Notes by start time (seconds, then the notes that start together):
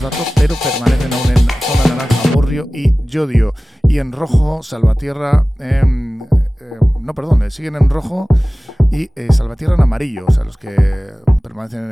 0.01 tambourine
0.12 open hi-hat, tambourine
0.26 closed hi-hat, tambourine
0.37 kick, closed hi-hat, tambourine
0.50 open hi-hat, tambourine
0.61 open hi-hat, tambourine
0.75 closed hi-hat, tambourine
0.86 kick, snare, closed hi-hat, tambourine
1.00 snare, closed hi-hat, tambourine
1.11 open hi-hat, tambourine
1.24 kick, closed hi-hat, tambourine
1.36 kick, closed hi-hat, tambourine
1.49 finger snap, closed hi-hat, tambourine
1.61 open hi-hat, tambourine
1.74 kick, tambourine
1.85 snare, closed hi-hat, tambourine
2.00 finger snap, closed hi-hat, tambourine
2.10 open hi-hat, high tom, tambourine
2.24 snare, closed hi-hat, tambourine
2.35 kick, closed hi-hat
2.73 closed hi-hat
2.85 kick, closed hi-hat
2.98 closed hi-hat
3.34 kick, closed hi-hat
3.84 kick, closed hi-hat
4.22 closed hi-hat
4.33 kick, closed hi-hat
4.72 closed hi-hat
4.83 kick, closed hi-hat
4.96 closed hi-hat
5.33 kick, closed hi-hat
5.71 kick
5.82 kick, closed hi-hat
6.20 closed hi-hat
6.32 kick, closed hi-hat
6.71 closed hi-hat
6.81 kick, closed hi-hat
6.95 closed hi-hat
7.31 kick, closed hi-hat
7.81 kick, closed hi-hat
8.19 closed hi-hat
8.30 kick, closed hi-hat
8.44 closed hi-hat
8.68 closed hi-hat
8.80 kick, closed hi-hat
8.93 closed hi-hat
9.29 kick, closed hi-hat
9.67 kick
9.79 kick, closed hi-hat
10.17 closed hi-hat
10.27 kick, closed hi-hat
10.67 closed hi-hat
10.78 kick, closed hi-hat
10.92 closed hi-hat
11.27 kick, closed hi-hat